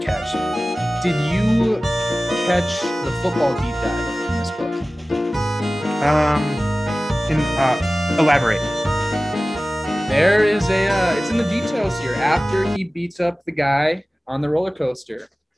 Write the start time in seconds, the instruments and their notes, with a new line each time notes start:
0.06 upright bass D#2, accordion D#5, harmonica F#5, kick
0.14 accordion D5, harmonica F5
0.21 accordion D#5, harmonica F#5, snare
0.33 nylon-string guitar F#3 A#3 D#4 F#4, snare
0.54 nylon-string guitar F#3 A#3 D#4 F#4, accordion F5, harmonica G#5, snare
0.67 snare
0.75 upright bass A#1, accordion D#5, harmonica F#5, snare
0.94 snare
1.03 nylon-string guitar F#3 A#3, accordion D5
1.07 nylon-string guitar D#4 F#4, harmonica F5, snare
1.27 upright bass B1, accordion A#4, kick
1.31 harmonica D#5, snare
1.47 snare
1.59 nylon-string guitar F#3 A#3 D#4 F#4, snare
1.81 upright bass A#1, accordion A#4, harmonica D5, kick
1.97 snare
2.10 nylon-string guitar F3 A#3 D4 F4
2.28 nylon-string guitar F3 A#3 D4 F4, accordion B4, harmonica D#5
2.32 snare
2.43 snare
2.47 accordion A#4
2.51 upright bass F2, harmonica D5, snare
2.69 snare
2.77 accordion G#4
2.81 nylon-string guitar F3 A#3 D4 F4, harmonica B4, snare
3.01 accordion F4, harmonica A#4
3.06 upright bass A#1, kick, snare
3.20 snare
3.31 nylon-string guitar F3 A#3 D4, accordion G#4, harmonica B4
3.36 nylon-string guitar F4, snare
3.55 upright bass A#1, accordion F4, harmonica A#4, kick
3.72 snare
3.83 nylon-string guitar F3 A#3 D4 F4, snare
3.96 snare
4.06 nylon-string guitar F3 A#3 D4 F4, snare
4.19 snare
4.28 upright bass F2, snare
4.46 snare
4.58 nylon-string guitar F3 A#3 D4 F4
4.71 snare
4.80 upright bass D#2, kick, snare
4.97 snare
5.09 nylon-string guitar F3 A#3 D4 F4, snare
5.23 snare
5.33 upright bass G#1, accordion G#4, harmonica B4, kick
5.59 nylon-string guitar D#3 G#3 B3 D#4, accordion F4, harmonica G#4, snare
5.82 nylon-string guitar D#3 G#3 B3 D#4, accordion F#4, harmonica A#4, snare
5.94 snare
6.04 upright bass D#2, accordion G#4, harmonica B4, snare
6.33 nylon-string guitar D#3 G#3 B3 D#4, accordion F4, harmonica G#4, snare
6.47 snare
6.57 upright bass G#1, accordion D#4, harmonica A#4, kick, snare
6.86 nylon-string guitar D#3 G#3 B3 D#4, accordion G#4, harmonica B4, snare
7.09 upright bass A#1, accordion A#4, harmonica D5, kick
7.24 accordion D5, snare
7.30 harmonica F5
7.35 nylon-string guitar D3 F3 A#3 D4, accordion A#4, harmonica D#5, snare
7.58 nylon-string guitar D3 F3 A#3 D4, snare
7.69 snare
7.80 upright bass F2, accordion D5, harmonica F5, snare
8.08 nylon-string guitar D3 F3 A#3 D4, snare
8.20 snare
8.32 upright bass A#1, accordion A#4, harmonica D5, kick, snare
8.60 nylon-string guitar D3 F3 A#3 D4, snare
8.84 upright bass G#1, accordion D#4, harmonica A#4, kick
8.99 snare
9.10 nylon-string guitar D#3 G#3 B3 D#4, accordion D#4, snare
9.14 harmonica F#4
9.32 nylon-string guitar D#3 G#3 B3 D#4, harmonica G#4, snare
9.37 accordion F4
9.46 snare
9.54 upright bass D#2, accordion D#4, harmonica A#4, snare
9.83 nylon-string guitar D#3 G#3 B3, accordion D#4, harmonica F#4, snare
9.87 nylon-string guitar D#4
9.97 snare
10.08 upright bass G#1, accordion D#4, harmonica G#4, kick, snare
10.37 nylon-string guitar D#3 G#3 B3 D#4, accordion F4, harmonica G#4, snare
10.59 upright bass A#1, accordion F4, harmonica A#4, kick
10.73 snare
10.87 nylon-string guitar D3 F3 A#3 D4, accordion F4, harmonica B4, snare
10.97 snare
11.09 nylon-string guitar D3 F3 A#3 D4, snare
11.21 snare
11.30 upright bass F2, accordion A#4, harmonica D5, snare
11.47 snare
11.61 nylon-string guitar D3 F3 A#3 D4, snare
11.73 snare
11.83 upright bass A#1, accordion F4, harmonica A#4, kick, snare
11.99 snare
12.14 nylon-string guitar D3 F3 A#3 D4, snare
12.26 snare
12.36 upright bass G#1, accordion G#4, harmonica B4, kick
12.49 snare
12.64 nylon-string guitar D#3 G#3 B3 D#4, accordion F4, harmonica G#4, snare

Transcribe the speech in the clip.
catch. Did you catch the football deep dive in this book? Um in uh elaborate. There is a. Uh, it's in the details here. After he beats up the guy on the roller coaster,